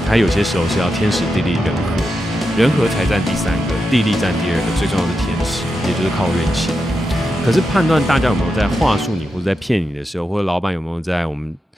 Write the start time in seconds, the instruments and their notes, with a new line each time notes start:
Already playing: distorted electric guitar E2 B2 E3 G#3 B3 E4, upright piano E4 G#4 B4
0.06 picked electric bass G#1, kick, open hi-hat
0.28 picked electric bass E1, distorted electric guitar E2 B2 E3 G#3 B3 E4, upright piano E4 G#4 B4, kick, open hi-hat
0.49 picked electric bass E1, open hi-hat
0.60 snare
0.70 picked electric bass E1, upright piano E4 G#4 B4, snare, open hi-hat
0.92 picked electric bass B1, distorted electric guitar E2 B2 E3 G#3 B3 E4, open hi-hat
1.13 picked electric bass E1, upright piano E4 G#4 B4, snare
1.35 picked electric bass G#1, high tom
1.55 picked electric bass E1, upright piano E4 G#4 D5 F#5, mid tom
1.66 mid tom
1.77 picked electric bass G#1, upright piano E5, floor tom
1.88 floor tom
1.98 picked electric bass A1, distorted electric guitar A2 E3 A3 C#4 E4, string machine A3 C#4 E4 C#5, upright piano E4 A4 C#5, kick, crash
2.20 picked electric bass A1, open hi-hat
2.31 snare
2.41 picked electric bass A1, upright piano E4 A4 C#5, snare, open hi-hat
2.62 picked electric bass E2, distorted electric guitar A2 E3 A3 C#4 E4, open hi-hat
2.84 picked electric bass A1, upright piano E4 A4 C#5, open hi-hat
3.06 picked electric bass C#2, kick, open hi-hat
3.26 picked electric bass A1, upright piano E4 A4 E5, snare, open hi-hat
3.48 picked electric bass C#2, kick, open hi-hat
3.69 picked electric bass A1, distorted electric guitar A2 E3 A3 C#4 E4, upright piano E4 A4 C#5, kick, open hi-hat
3.91 picked electric bass A1, open hi-hat
4.02 snare
4.12 picked electric bass A1, upright piano E4 A4 C#5, snare, open hi-hat
4.33 picked electric bass E2, distorted electric guitar A2 E3 A3 C#4 E4, upright piano E5, open hi-hat
4.55 picked electric bass A1, upright piano E4 A4 B4 F#5, open hi-hat
4.76 picked electric bass C#2, upright piano G5, kick, open hi-hat
4.98 picked electric bass A1, upright piano E4 A4 C#5 A5, snare, open hi-hat
5.19 picked electric bass C#2, upright piano B5, kick, open hi-hat
5.39 picked electric bass E1, distorted electric guitar E2 B2 E3 G#3 B3 E4, string machine G#3 B3 E4 B4, upright piano E4 G#4 B4, kick, open hi-hat
5.62 picked electric bass E1, open hi-hat
5.73 snare
5.83 picked electric bass E1, upright piano E4 G#4 D5, snare, open hi-hat
6.04 picked electric bass B1, distorted electric guitar E2 B2 E3 G#3 B3 E4, open hi-hat
6.26 picked electric bass E1, upright piano E4 G#4 B4, open hi-hat
6.47 picked electric bass G#1, kick, open hi-hat
6.68 picked electric bass E1, upright piano E4 G#4 B4, snare, open hi-hat
6.89 picked electric bass G#1, kick, open hi-hat
7.11 picked electric bass E1, distorted electric guitar E2 B2 E3 G#3 B3 E4, upright piano E4 G#4 D5, kick, open hi-hat
7.32 picked electric bass E1, open hi-hat
7.43 snare
7.53 picked electric bass E1, upright piano E4 G#4 B4, snare, open hi-hat
7.74 picked electric bass B1, distorted electric guitar E2 B2 E3 G#3 B3 E4, open hi-hat
7.96 picked electric bass E1, upright piano E4 G#4 B4, open hi-hat
8.17 picked electric bass G#1, kick, open hi-hat
8.39 picked electric bass E1, upright piano E4 G#4 C#5, kick
8.60 picked electric bass G#1, kick
8.72 snare
8.82 picked electric bass D2, distorted electric guitar D3 D4 F#4 A4, overdriven electric guitar F#3 A3, string machine A3 D4 F#4 D5, upright piano F#4 A4 D5, kick, crash